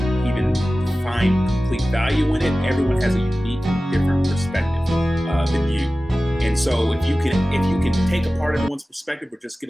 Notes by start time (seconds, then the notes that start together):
Already playing: B1 B2 F#3 B3 D#4
0.00 F#4
0.40 F#1
0.55 F#3, tambourine
0.59 B3 D#4 F#4
0.86 D#4 F#4, tambourine
0.91 B3
1.17 F#1 F#3 B3 D#4
1.21 F#4
1.48 A#1, tambourine
1.79 B1 F#3 B3 D#4 F#4, tambourine
2.09 G#1 B3 D#4 F#4, tambourine
2.40 F#1 F#2 C#3 F#3 A#3 C#4 F#4, tambourine
2.71 tambourine
2.86 G#1
3.01 F#3 A#3 C#4, tambourine
3.05 F#4
3.32 tambourine
3.63 F#2 C#3 F#3 A#3 C#4 F#4, tambourine
3.93 F#1, tambourine
4.24 F#3 A#3 C#4 F#4, tambourine
4.55 E1 E4 G#4, tambourine
4.60 B3
4.86 E3 B3 E4 G#4, tambourine
5.17 tambourine
5.32 C#2
5.46 E3 B3 E4, tambourine
5.51 G#4
5.78 tambourine
6.09 B1 E3 B3 E4 G#4
6.39 B1, tambourine
6.70 D#2 B3 E4 G#4, tambourine
7.00 E2 B3 E4 G#4, tambourine
7.31 F#1 F#2 C#3 F#3 A#3 C#4 A#4, tambourine
7.63 tambourine
7.78 E1
7.93 F#3 A#3 C#4 A#4, tambourine
8.23 tambourine
8.55 F#2 C#3 F#3 A#3 C#4 A#4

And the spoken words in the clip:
even find complete value in it, everyone has a unique and different perspective uh, than you. And so, if you can if you can take apart everyone's perspective or just get